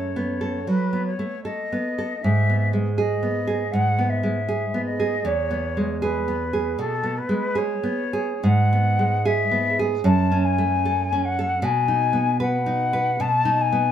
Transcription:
Already playing: F#2 A4 C#5
0.16 B3
0.41 A4
0.67 F#3 B4
0.93 B3
1.06 C#5
1.19 A3
1.44 A4 D#5
1.72 B3
1.98 A4
2.23 G#2 E5
2.50 B3
2.73 G#3
2.97 G#4 D#5
3.23 B3
3.47 G#4
3.72 G#2 F#5
3.99 B3
4.09 E5
4.23 G#3
4.49 G#4
4.74 B3
4.85 D#5
5.00 G#4
5.25 E2 C#5
5.51 B3
5.77 G#3
6.01 G#4 B4
6.28 B3
6.53 G#4
6.79 B2 A4
7.03 B3
7.18 B4
7.29 G#3
7.55 G#4 C#5
7.84 B3
8.13 G#4
8.43 G#2 F#5
8.73 B3
8.99 G#3
9.25 G#4 E5
9.51 B3
9.79 G#4
10.04 F#2 A5
10.32 C#4
10.45 G#5
10.58 A3
10.85 A4
11.12 C#4
11.25 F#5
11.39 A4
11.62 B2 G#5
11.88 D#4
12.13 B3
12.40 B4 F#5
12.66 D#4
12.93 B4
13.20 B2 A5
13.45 D#4
13.61 G#5
13.72 B3

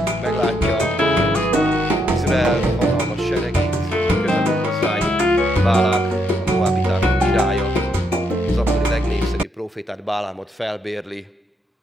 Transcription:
Already playing: A1 E3 E4 E5
0.07 high bongo, high timbale, long guiro, claves, maracas
0.25 G#3 G#4 A4, high bongo, maracas
0.43 G#3 G#4 A4, high bongo, high conga, high timbale, short guiro, maracas
0.61 E2 A2 E3 C#4 E4 E5, high conga, low conga, high timbale, short guiro, claves, maracas
0.80 A2 D#4, high bongo, high conga, low conga, long guiro, maracas
0.98 C#3 G#3 E4 G#4 A4, high bongo, high conga, high timbale, maracas
1.16 G#1 E3 E4 E5, high bongo, low bongo, high conga, high timbale, low timbale, short guiro, claves, maracas
1.35 E3 G#4, high bongo, high conga, short guiro, maracas
1.53 D#3 D#4 F#4 D#5, high bongo, high timbale, long guiro, maracas
1.71 high bongo, high conga, maracas
1.90 F#3 F#4 G#4, high bongo, high conga, low timbale, short guiro, claves, maracas
2.07 F1, high bongo, low timbale, short guiro, maracas
2.27 D#3 D#4 D#5, high bongo, high conga, long guiro, claves, maracas
2.39 low conga
2.45 A3 A4 C5, high bongo, low timbale, maracas
2.51 low conga
2.63 A#1, low bongo, low conga, low timbale, short guiro, maracas
2.81 D3 D4 D5, low bongo, low timbale, short guiro, maracas
2.88 low conga
3.00 high bongo, high conga, high timbale, long guiro, claves, maracas
3.18 F3 F4 A4, high bongo, high conga, maracas
3.36 high bongo, high conga, high timbale, short guiro, maracas
3.54 F2 D3 D4 D5, high conga, low conga, high timbale, short guiro, claves, maracas
3.73 high bongo, high conga, low conga, long guiro, maracas
3.91 F3 A3 F4 A4, high bongo, high conga, high timbale, maracas
4.09 G#2 A#3, high bongo, low bongo, high conga, high timbale, low timbale, short guiro, claves, maracas
4.28 D#3 C4 D#4 D#5, high bongo, high conga, short guiro, maracas
4.46 D#3 B3 D#4 D#5, high bongo, high conga, high timbale, long guiro, maracas
4.64 C#4, high bongo, high conga, high timbale, maracas
4.82 F#3 D#4 F#4 G#4, high bongo, high conga, high timbale, short guiro, claves, maracas
5.01 C#2 E4, high bongo, high conga, high timbale, short guiro, maracas
5.19 F3 F4 F5, high bongo, high timbale, long guiro, claves, maracas
5.37 G#3 C#4 G#4 B4, high bongo, high conga, maracas
5.56 F#2 B3, high bongo, low bongo, high conga, high timbale, short guiro, maracas
5.74 F#3 A#3 F#4 F#5, short guiro, maracas
5.92 high bongo, high conga, high timbale, long guiro, claves, maracas
6.11 A#3 A#4 C#5, high bongo, high conga, maracas
6.29 high bongo, high conga, high timbale, short guiro, maracas
6.47 F#2 F#3 F#4 F#5, high conga, low conga, high timbale, short guiro, claves, maracas
6.66 high bongo, high conga, low conga, long guiro, maracas
6.84 A#3 A#4 C#5, high bongo, high conga, high timbale, maracas
7.02 C2 F#4, high bongo, low bongo, high conga, high timbale, low timbale, short guiro, claves, maracas
7.21 G3 F4 G4 G5, high bongo, high conga, short guiro, maracas
7.39 G3 C4 G4 G5, high bongo, high timbale, long guiro, maracas
7.57 high bongo, high conga, high timbale, maracas
7.75 A#3 A#4 C5, high bongo, high conga, high timbale, short guiro, claves, maracas
7.93 F2, high bongo, high conga, high timbale, short guiro, maracas
8.12 F3 F4 F5, high bongo, high conga, high timbale, long guiro, claves, maracas
8.30 A3 A4 C5, low bongo, high conga, maracas
8.48 A#1, low bongo, high conga, short guiro, maracas
8.67 D3 D4 D5, low bongo, low timbale, short guiro, maracas
8.85 high bongo, high timbale, long guiro, claves, maracas
9.03 F3 F4 G4, high bongo, high conga, maracas
9.21 high bongo, high conga, high timbale, short guiro, maracas
9.40 G1 D3 D4 D5, high conga, low conga, high timbale, short guiro, claves, maracas

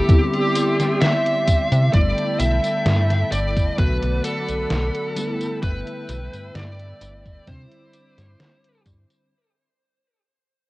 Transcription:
Already playing: G4 E5
0.08 D3 G3 B3 C4 E4 G4 D5 C6, kick, closed hi-hat, tambourine
0.33 closed hi-hat
0.55 closed hi-hat, tambourine
0.80 snare, closed hi-hat, tambourine
1.01 E5, snare, closed hi-hat, tambourine
1.26 closed hi-hat
1.47 kick, closed hi-hat, tambourine
1.72 C3, closed hi-hat, tambourine
1.93 G1 D3 G3 A3 B3 E4 A4 D5 G5 B5, kick, closed hi-hat, tambourine
2.18 closed hi-hat
2.40 B1 E5, closed hi-hat, tambourine
2.64 closed hi-hat, tambourine
2.86 G2, snare, closed hi-hat, tambourine
3.10 snare, closed hi-hat
3.32 G1 D5, closed hi-hat, tambourine
3.57 kick, closed hi-hat, tambourine
3.77 B1 D3 F#3 A3 B3 F#4 A4 B4 D5 F#5, kick, closed hi-hat, tambourine
4.02 B1, closed hi-hat
4.24 A4, closed hi-hat, tambourine
4.48 B1, closed hi-hat, tambourine
4.70 B1, snare, closed hi-hat, tambourine
4.95 closed hi-hat
5.15 D3 G3 A3 B3 E4 E5 G5, closed hi-hat, tambourine
5.41 closed hi-hat, tambourine
5.63 G1 B4, kick, closed hi-hat, tambourine
5.87 closed hi-hat
6.09 B1, closed hi-hat, tambourine
6.33 G2, closed hi-hat, tambourine
6.55 G2 D5, snare, closed hi-hat, tambourine
6.79 closed hi-hat
7.01 G1, closed hi-hat, tambourine
7.25 kick, closed hi-hat, tambourine
7.46 C3 D3 G3 C4 D4 E4 C5 B5 D6, kick, closed hi-hat, tambourine
7.71 closed hi-hat
7.93 closed hi-hat, tambourine
8.18 G2, snare, closed hi-hat, tambourine
8.40 snare, closed hi-hat, tambourine
8.64 closed hi-hat
8.86 G2, kick, closed hi-hat, tambourine
9.10 closed hi-hat, tambourine

